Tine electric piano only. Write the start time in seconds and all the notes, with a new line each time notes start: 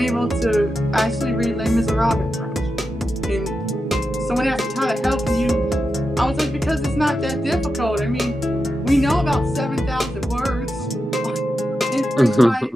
Already playing: C#3 E3 G#3 E4 G#4
0.03 C#3 E3
0.08 G#3 E4
0.13 G#4
1.18 C#3 E3 G#3 E4
1.23 G#4
1.84 B2 E3
1.89 A3 E4
1.93 A4
3.64 C3 D#3
3.69 G#3 D#4
3.73 G#4
5.24 C3 D#3 G#3 D#4
5.29 G#4
5.45 C#3 E3
5.49 G#3 E4
5.54 G#4
7.25 C#3 E3
7.30 G#3 E4
7.35 G#4
8.40 C#3 E3 G#3 E4
8.44 G#4
9.05 B2 E3
9.10 A3 E4
9.15 A4
10.86 C3 D#3
10.90 G#3 D#4
10.95 G#4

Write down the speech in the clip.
able to actually read Les Miserables in French. And someone asked me, how the hell can you? I was like, because it's not that difficult. I mean, we know about 7,000 words in French by